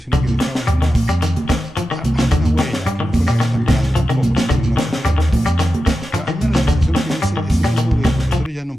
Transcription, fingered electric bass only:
0, 0, Header, 1, 2, 480
1, 0, Start_track
1, 0, Key_signature, -3, "minor"
1, 0, Tempo, 545951
1, 117, Time_signature, 4, 2, 24, 8
1, 7439, End_track
2, 0, Start_track
2, 0, Title_t, "Fingered electric bass"
2, 0, Program_c, 0, 33
2, 113, Note_on_c, 0, 36, 81
2, 324, Note_off_c, 0, 36, 0
2, 599, Note_on_c, 0, 39, 84
2, 839, Note_off_c, 0, 39, 0
2, 839, Note_on_c, 0, 34, 78
2, 947, Note_off_c, 0, 34, 0
2, 961, Note_on_c, 0, 41, 67
2, 1171, Note_off_c, 0, 41, 0
2, 1792, Note_on_c, 0, 36, 81
2, 2005, Note_off_c, 0, 36, 0
2, 2040, Note_on_c, 0, 39, 82
2, 2250, Note_off_c, 0, 39, 0
2, 2511, Note_on_c, 0, 43, 89
2, 2725, Note_off_c, 0, 43, 0
2, 2761, Note_on_c, 0, 41, 80
2, 2867, Note_off_c, 0, 41, 0
2, 2872, Note_on_c, 0, 46, 73
2, 3189, Note_off_c, 0, 46, 0
2, 3242, Note_on_c, 0, 36, 88
2, 3559, Note_off_c, 0, 36, 0
2, 3600, Note_on_c, 0, 48, 77
2, 3715, Note_on_c, 0, 36, 74
2, 3728, Note_off_c, 0, 48, 0
2, 3826, Note_off_c, 0, 36, 0
2, 3959, Note_on_c, 0, 36, 80
2, 4170, Note_off_c, 0, 36, 0
2, 4442, Note_on_c, 0, 39, 92
2, 4683, Note_off_c, 0, 39, 0
2, 4683, Note_on_c, 0, 34, 83
2, 4790, Note_off_c, 0, 34, 0
2, 4806, Note_on_c, 0, 41, 73
2, 5015, Note_off_c, 0, 41, 0
2, 5637, Note_on_c, 0, 36, 82
2, 5847, Note_off_c, 0, 36, 0
2, 5878, Note_on_c, 0, 39, 84
2, 6088, Note_off_c, 0, 39, 0
2, 6360, Note_on_c, 0, 43, 89
2, 6569, Note_off_c, 0, 43, 0
2, 6593, Note_on_c, 0, 41, 82
2, 6703, Note_off_c, 0, 41, 0
2, 6718, Note_on_c, 0, 46, 72
2, 7030, Note_off_c, 0, 46, 0
2, 7074, Note_on_c, 0, 36, 90
2, 7391, Note_off_c, 0, 36, 0
2, 7439, End_track
0, 0, End_of_file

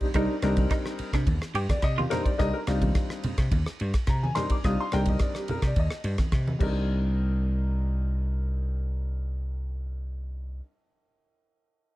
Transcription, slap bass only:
0, 0, Header, 1, 3, 480
1, 0, Start_track
1, 0, Key_signature, -3, "minor"
1, 0, Tempo, 562324
1, 120, Time_signature, 4, 2, 24, 8
1, 10203, End_track
2, 0, Start_track
2, 0, Title_t, "Slap bass"
2, 0, Program_c, 0, 36
2, 126, Note_on_c, 0, 36, 88
2, 220, Note_off_c, 0, 36, 0
2, 363, Note_on_c, 0, 36, 74
2, 549, Note_off_c, 0, 36, 0
2, 971, Note_on_c, 0, 48, 74
2, 1059, Note_off_c, 0, 48, 0
2, 1082, Note_on_c, 0, 39, 84
2, 1177, Note_off_c, 0, 39, 0
2, 1317, Note_on_c, 0, 43, 64
2, 1414, Note_off_c, 0, 43, 0
2, 1564, Note_on_c, 0, 48, 83
2, 1749, Note_off_c, 0, 48, 0
2, 2044, Note_on_c, 0, 36, 81
2, 2138, Note_off_c, 0, 36, 0
2, 2283, Note_on_c, 0, 36, 68
2, 2469, Note_off_c, 0, 36, 0
2, 2886, Note_on_c, 0, 48, 71
2, 2975, Note_off_c, 0, 48, 0
2, 2999, Note_on_c, 0, 39, 83
2, 3095, Note_off_c, 0, 39, 0
2, 3251, Note_on_c, 0, 43, 67
2, 3342, Note_off_c, 0, 43, 0
2, 3481, Note_on_c, 0, 48, 72
2, 3667, Note_off_c, 0, 48, 0
2, 3962, Note_on_c, 0, 36, 84
2, 4056, Note_off_c, 0, 36, 0
2, 4211, Note_on_c, 0, 36, 67
2, 4393, Note_off_c, 0, 36, 0
2, 4800, Note_on_c, 0, 48, 64
2, 4891, Note_off_c, 0, 48, 0
2, 4919, Note_on_c, 0, 39, 70
2, 5014, Note_off_c, 0, 39, 0
2, 5157, Note_on_c, 0, 43, 57
2, 5253, Note_off_c, 0, 43, 0
2, 5400, Note_on_c, 0, 48, 71
2, 5586, Note_off_c, 0, 48, 0
2, 5637, Note_on_c, 0, 36, 69
2, 9043, Note_off_c, 0, 36, 0
2, 10203, End_track
3, 0, Start_track
3, 0, Title_t, "Muted slap bass strokes"
3, 850, Note_on_c, 9, 29, 28
3, 935, Note_off_c, 9, 29, 0
3, 2768, Note_on_c, 9, 29, 28
3, 2854, Note_off_c, 9, 29, 0
3, 4690, Note_on_c, 9, 29, 24
3, 4775, Note_off_c, 9, 29, 0
3, 10203, End_track
0, 0, End_of_file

